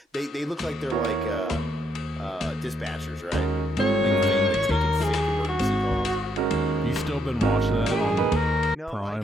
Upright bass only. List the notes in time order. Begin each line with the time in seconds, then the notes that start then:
0.60 D#2
1.50 D#2
2.41 D#2
3.32 D#2
3.77 G#1
4.54 A1
4.69 D#2
5.60 G#1
6.51 D#2
7.41 G#1
7.87 A1
8.32 D#2